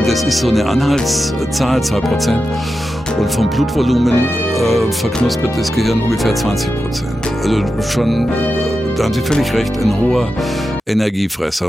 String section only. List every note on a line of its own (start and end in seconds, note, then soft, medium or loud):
0.00 0.95 G4 medium
0.00 0.45 C5 medium
0.00 0.43 D#5 loud
0.47 0.64 C5 medium
0.65 0.97 C5 medium
1.00 2.00 A#3 medium
1.00 2.00 C4 medium
1.00 1.51 G4 medium
1.52 1.69 G#4 medium
1.69 2.03 A#4 medium
2.05 3.05 C4 medium
2.05 3.08 G#4 medium
4.14 5.13 G4 medium
4.14 5.13 A4 medium
4.14 4.61 D#5 loud
4.65 4.81 C5 loud
4.83 5.14 C5 medium
5.16 6.16 C4 medium
5.16 6.16 D#4 medium
5.16 5.68 G4 loud
5.68 5.85 A4 medium
5.87 6.21 A#4 medium
6.22 7.21 C4 medium
6.22 7.21 D4 medium
6.22 7.21 G#4 medium
8.30 9.30 G4 medium
8.30 8.84 C5 medium
8.30 8.79 D#5 loud
8.85 8.99 C5 medium
9.01 9.32 C5 medium
9.35 10.34 B3 medium
9.35 10.34 D4 medium
9.35 9.86 G4 medium
9.86 10.03 G#4 medium
10.03 10.37 B4 medium
10.39 10.80 D4 medium
10.39 10.80 D#4 medium
10.39 10.80 A#4 medium